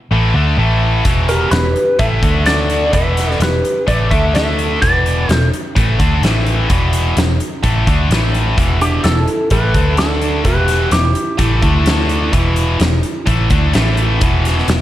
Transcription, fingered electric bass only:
0.11 A1
0.34 D2
0.57 A1
1.05 E1
1.51 E1
1.99 A1
2.23 D2
2.93 E1
3.40 E1
3.88 A1
4.11 D2
4.82 E1
5.29 E1
5.77 A1
6.00 D2
6.22 A1
6.70 E1
7.17 E1
7.64 A1
7.87 D2
8.09 A1
8.58 E1
9.04 E1
9.51 A1
9.75 D2
10.45 E1
10.92 E1
11.39 A1
11.63 D2
12.33 E1
12.80 E1
13.27 A1
13.50 D2
13.74 A1
14.22 E1
14.68 E1

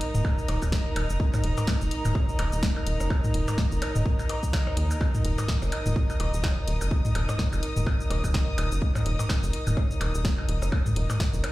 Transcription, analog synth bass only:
0.15 D#1
0.48 D#1
0.62 D#1
0.96 D#1
1.10 F#1
1.44 D#1
1.81 F1
2.05 D#1
2.39 D#1
2.53 D#1
2.87 D#1
3.00 F#1
3.34 D#1
3.72 F1
3.96 D#1
4.77 D#2
5.25 D#1
5.62 F1
5.86 D#1
6.20 D#1
6.34 D#1
6.67 D#1
6.81 F#1
7.15 D#1
7.53 F1
7.76 D#1
8.10 D#1
8.24 D#1
8.58 D#1
8.72 F#1
9.06 D#1
9.43 F1
9.67 D#1
10.01 D#1
10.15 D#1
10.48 D#1
10.62 F#1
10.96 D#1
11.34 F1

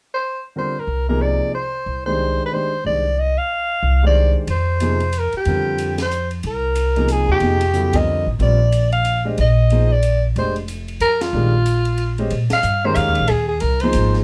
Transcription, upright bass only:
0.87 C2
1.86 C2
2.85 C2
3.83 C2
4.47 F2
5.33 muted upright bass stroke
5.46 F2
6.44 C2
7.28 D#2
7.41 F2
8.26 A1
8.39 A#1
9.38 A#1
10.36 F1
11.00 F2
11.33 A#1
12.31 A#2
12.51 muted upright bass stroke
12.63 G2
12.96 F2
13.08 D#2
13.19 A#1
13.29 D#2
13.62 C2
13.94 G#1

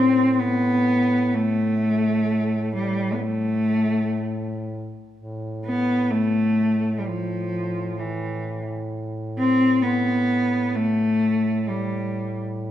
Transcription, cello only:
Already playing: C4
0.40 B3
1.34 A3
2.75 G3
3.14 B3
3.21 A3
5.65 B3
6.11 A3
6.99 G3
7.07 F3
7.99 E3
9.38 C4
9.82 B3
10.75 A3
11.69 G3

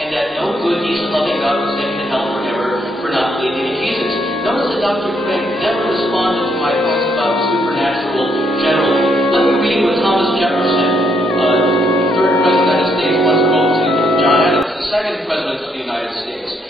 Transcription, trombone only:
0.38 A#3
0.83 G#3
1.27 G#3
2.96 C#4
3.42 C4
3.89 A#3
4.75 G#3
5.57 A#3
6.41 C4
6.82 A#3
7.22 G#3
8.03 C#4
9.72 A#3
10.50 F#3
11.30 F#3
12.12 F#3
13.02 E3
13.86 E3

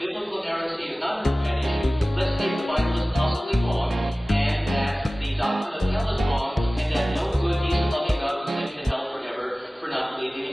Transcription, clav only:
1.25 C#3
1.83 C3
2.01 G#2
2.78 A#2
3.16 C#3
3.53 A#2
4.29 G#2
4.68 F#2
5.05 G#2
5.81 F#2
6.19 F#2
6.57 A#2

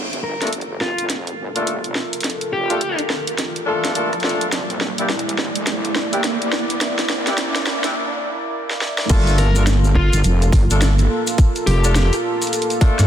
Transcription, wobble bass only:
Already playing: G1
0.81 G1
0.99 G1
1.10 F1
1.38 G1
1.56 G1
2.52 F1
3.84 G2
4.13 A#1
4.52 C2
5.39 C2
5.56 C2
5.67 A#1
5.95 C2
6.13 C2
7.10 A#1
7.56 C2
7.85 A#1
9.10 G1
10.13 G1
10.24 F1
10.53 G1
10.70 G1
11.67 F1
12.99 G2

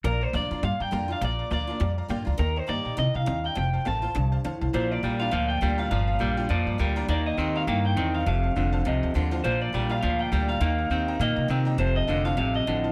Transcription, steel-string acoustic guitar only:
0.04 A#2
0.33 D3 A#3 D4 F4
0.51 D4 F4
0.63 F2
0.91 D3 A#3 D4 F4
1.08 D4 F4
1.22 A#2
1.50 D3 A#3 D4 F4
1.67 D4 F4
1.80 F2
2.08 D3 A#3 D4 F4
2.25 D4 F4
2.38 D#3
2.67 D#3 A#3 D#4 G4
2.97 A2
3.26 G2
3.55 F2
3.85 D#3 A3 C4 F4
4.02 C4 F4
4.15 G2
4.44 A2
4.74 A#2
5.03 D3 A#3 D4 F4
5.19 D4 F4
5.31 F2
5.61 D3 A#3 D4 F4
5.79 D4 F4
5.91 A#2
6.19 D3 A#3 D4 F4
6.37 D4 F4
6.49 F2
6.78 D3 A#3 D4 F4
6.96 D4 F4
7.09 D#3
7.37 D#3 A#3 D#4 G4
7.68 A2
7.97 G2
8.26 F2
8.56 A3 C4 F4
8.85 C3
9.14 D#3 A3 C4 F4
9.31 C4 F4
9.44 A#2
9.73 D3 A#3 D4 F4
9.89 D4 F4
10.03 F2
10.32 D3 A#3 D4 F4
10.49 D4 F4
10.61 D#3
10.91 D#3 A#3 D#4 G4
11.21 A#2
11.48 D#3 A#3 D#4 G4
11.65 D#4 G4
12.08 D#3 A3 C4 F4
12.25 C4 F4
12.37 G2
12.67 A2

